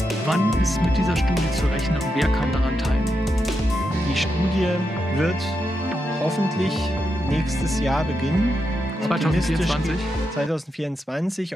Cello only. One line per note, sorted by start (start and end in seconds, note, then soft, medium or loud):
0.10 0.50 G3 medium
0.53 0.70 F3 loud
0.74 0.91 G3 medium
0.95 1.12 A3 medium
1.16 2.18 G3 medium
2.22 2.39 A3 loud
2.43 2.60 C4 medium
2.64 2.81 A#3 medium
2.85 3.66 A3 medium
3.70 3.87 G3 medium
3.91 4.08 F3 loud
4.12 4.29 G3 medium
4.33 4.50 A3 medium
4.54 5.56 G3 loud
5.60 5.77 A3 medium
5.81 5.98 C4 medium
6.02 6.19 A#3 medium
6.23 6.83 A3 medium
6.87 7.26 G3 medium
7.29 7.46 F3 medium
7.50 7.67 G3 medium
7.71 7.88 A3 medium
7.92 8.94 G3 medium
8.98 9.15 A3 loud
9.19 9.36 C4 medium
9.40 9.57 A#3 medium
9.61 10.42 A3 medium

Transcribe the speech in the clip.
Wann ist mit dieser Studie zu rechnen und wer kann daran teilnehmen? Die Studie wird hoffentlich nächstes Jahr beginnen. 2024? 2024.